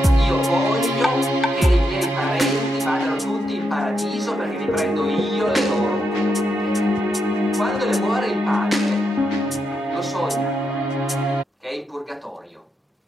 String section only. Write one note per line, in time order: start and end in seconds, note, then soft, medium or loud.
0.00 3.20 C#3 medium
0.00 5.74 C#4 medium
0.00 3.20 F4 medium
0.00 11.44 G#4 medium
3.20 9.52 G#3 medium
3.67 11.44 D#4 medium
4.25 9.52 F#4 medium
9.52 11.44 C#3 medium
10.05 11.44 C#4 medium
10.55 11.44 F4 medium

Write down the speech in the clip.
Io voglio che i miei parenti vadano tutti in paradiso perché mi prendo io le loro colpe. Quando le muore il padre, lo sogna, che è in purgatorio.